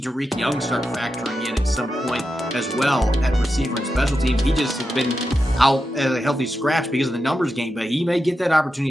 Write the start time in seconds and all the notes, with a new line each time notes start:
0.32 B1 B3 D4 F#4 A4 C#5, kick, snare, closed hi-hat, riser
0.52 closed hi-hat
0.62 E4
0.83 snare
0.94 A4, kick, closed hi-hat
1.14 closed hi-hat
1.26 D4 F#4 A4 B4 C#5, snare
1.41 C#5
1.45 closed hi-hat
1.57 B1 D4 A4 D5, kick, snare, closed hi-hat
1.77 closed hi-hat
1.88 D4 F#4 A4 C#5 E5
2.08 E2, snare, closed hi-hat
2.16 kick, snare, closed hi-hat
2.39 D4 F#4 A4 C#5, closed hi-hat
2.51 D5, snare
2.71 closed hi-hat
2.78 A1 E4 G4 B4 C#5, kick, closed hi-hat
2.82 snare, closed hi-hat
2.89 closed hi-hat
2.93 closed hi-hat
3.01 A1, closed hi-hat
3.14 snare
3.32 A1 F#5
3.44 F#5, kick, snare, closed hi-hat
3.65 closed hi-hat
3.76 E4 G4 B4 C#5, snare
3.95 A1, closed hi-hat
4.07 E4 G4 B4 E5, kick, snare, closed hi-hat
4.27 snare, closed hi-hat
4.37 G#1 E4 G4 B4 C#5, snare
4.58 A1 B4, snare, closed hi-hat
4.69 kick, snare, closed hi-hat
4.80 snare
4.89 E4 G4 B4 C#5, snare, closed hi-hat
4.96 snare
4.99 snare
5.01 snare
5.04 snare
5.11 snare
5.18 snare
5.21 snare, closed hi-hat
5.23 snare
5.27 snare
5.31 B1 B3 D4 F#4 A4 C#5, kick, snare, crash
5.36 snare
5.43 E4
5.53 A4
5.61 C#5